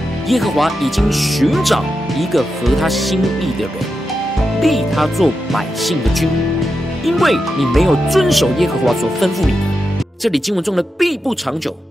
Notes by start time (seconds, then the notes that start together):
Already playing: E1 E2 E3 G3 B3 E4 B4 G5 B5
0.12 B3
0.41 E3 G3 B3 E4 A5, snare, ride
0.68 E4 D6, ride
0.97 D2 D3 F3 A3 D4 E4 D5 A5, kick, ride
1.27 A3
1.53 F3 A3 D4 E4 C6, snare, ride
1.82 D4 F5 A5
2.09 F3 A3 D4 E4, snare, ride
2.38 E4 D5, ride
2.53 C5
2.64 C2 C3 G3 C4 G4 A4 C5 C6, kick, ride
2.69 D4 G4
2.80 G4
2.94 C4 D5
3.08 C5
3.23 G3 C4 D4 G4 A4, snare, ride
3.39 G4
3.51 D4 D5
3.80 G3 C4 D4 G4 C5, snare, ride
4.07 G4 G5, ride
4.36 A1 A2 E3 A3 C4 E4 A4 E5, kick, ride
4.40 E5
4.63 A3 C#5
4.68 D5
4.92 E3 A3 C4 E4, snare, ride
4.96 C5
5.21 A3 C4 E4
5.47 E3 A3 C4 E4, snare, ride
5.75 A3 C4 E4 A4, ride
5.92 D5
6.05 E1 E2 B2 E3 G3 B3 E4 G4 B4 E5 B5, kick, ride
6.34 G3
6.61 E3 G3 B3 E4, snare, ride
6.91 E3 G3 B3 E4
7.16 E3 G3 D#6, snare, ride
7.21 B3 E4 E6
7.33 D#6
7.45 E4 D6, ride
7.62 C6
7.73 D2 D3 F3 A3 D4 D5 A5, kick, ride
7.77 E4 A5
7.89 G5
8.03 A3 E5
8.20 D#5
8.30 F3 A3 D4 D5, snare, ride
8.35 E4
8.45 C5
8.59 D4 A4
8.72 G4
8.85 F3 F4 A4, snare, ride
8.90 A3 D4 E4
9.15 A3 D4 E4, ride
9.43 G1 G3 B3 D4 G4 A4 B4, kick, ride
9.72 B3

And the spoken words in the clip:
耶和华已经寻找一个合他心意的人，立他做百姓的君，因为你没有遵守耶和华所吩咐你的。这里经文中的“必不长久”，